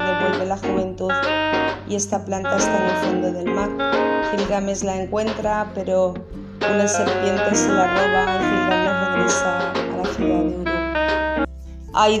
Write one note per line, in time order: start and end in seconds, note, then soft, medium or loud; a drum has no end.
0.00 0.59 A#1 medium
0.00 0.34 D4 medium
0.19 0.33 F3 medium
0.19 0.33 G#3 medium
0.19 0.33 D4 medium
0.32 snare soft
0.32 hi-hat pedal medium
0.62 0.76 D2 medium
0.62 0.77 D#3 soft
0.62 0.77 A#3 medium
0.62 0.77 C#4 medium
0.62 0.78 F#4 medium
0.62 snare soft
0.77 1.93 D#2 medium
0.77 brush sweep soft
0.77 kick soft
1.09 1.27 C#4 medium
1.22 1.69 D#4 medium
1.22 snare medium
1.22 hi-hat pedal medium
1.52 1.66 D#3 medium
1.52 1.66 A#3 medium
1.52 1.66 C#4 medium
1.52 1.67 F#4 medium
1.52 snare soft
1.67 snare soft
1.67 hi-hat pedal soft
1.97 muted upright bass stroke soft
2.12 3.43 F2 medium
2.12 brush sweep soft
2.12 kick soft
2.44 2.62 C#4 medium
2.57 2.84 D#3 soft
2.57 2.84 A3 medium
2.57 2.85 C4 medium
2.57 3.04 D#4 medium
2.57 snare medium
2.57 hi-hat pedal soft
2.87 kick soft
2.87 snare soft
3.01 3.29 D#3 soft
3.01 3.29 A3 soft
3.01 3.30 C4 medium
3.01 snare soft
3.01 hi-hat pedal soft
3.46 4.77 A#1 medium
3.46 3.90 A#3 soft
3.46 3.90 C#4 medium
3.46 3.90 G#4 medium
3.46 3.90 C5 medium
3.46 brush sweep soft
3.46 kick soft
3.79 3.97 C#4 medium
3.92 4.19 A#3 medium
3.92 4.19 C#4 medium
3.92 4.39 D#4 medium
3.92 4.19 G#4 medium
3.92 4.20 C5 medium
3.92 snare medium
3.92 hi-hat pedal soft
4.22 snare soft
4.37 snare medium
4.37 hi-hat pedal medium
4.81 6.12 F1 medium
4.81 brush sweep soft
4.81 kick soft
5.26 snare medium
5.26 hi-hat pedal medium
6.16 7.46 D#2 medium
6.16 brush sweep soft
6.16 kick soft
6.61 6.89 G#3 medium
6.61 snare medium
6.61 hi-hat pedal medium
6.94 7.09 F3 medium
7.06 7.36 F#3 medium
7.06 snare medium
7.06 hi-hat pedal medium
7.36 7.54 G#3 medium
7.36 snare soft
7.50 8.81 C#2 medium
7.50 7.78 F3 medium
7.50 7.71 A#3 medium
7.50 7.78 B3 medium
7.50 7.79 D#4 medium
7.50 brush sweep soft
7.50 kick soft
7.69 7.85 C#4 medium
7.83 8.01 F4 medium
7.95 8.27 G#4 medium
7.95 snare medium
7.95 hi-hat pedal medium
8.27 8.44 F#4 medium
8.39 8.66 F3 medium
8.39 8.66 B3 medium
8.39 8.67 D#4 medium
8.39 8.70 F4 medium
8.71 8.89 D#4 medium
8.84 10.14 F#2 medium
8.84 9.75 C#4 medium
8.84 brush sweep soft
8.84 kick soft
9.15 9.28 F3 medium
9.15 9.29 A#3 medium
9.15 9.29 C#4 medium
9.28 snare medium
9.28 hi-hat pedal medium
9.59 snare soft
9.74 10.01 F3 soft
9.74 10.01 A#3 soft
9.74 10.01 C#4 medium
9.74 snare medium
9.74 hi-hat pedal medium
10.04 snare medium
10.18 11.45 F#2 medium
10.18 10.46 E3 medium
10.18 10.46 A#3 medium
10.18 10.47 D#4 medium
10.18 brush sweep soft
10.18 kick soft
10.66 10.92 E4 medium
10.95 11.40 D#4 medium
11.08 snare medium
11.08 hi-hat pedal medium
11.36 11.45 D#3 medium
11.36 11.45 A#3 medium
11.36 11.45 C#4 medium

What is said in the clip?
devuelve la juventud y esta planta está en el fondo del mar. Gilgamesh la encuentra, pero una serpiente se la roba y Gilgamesh regresa a la ciudad de Uruk. Hay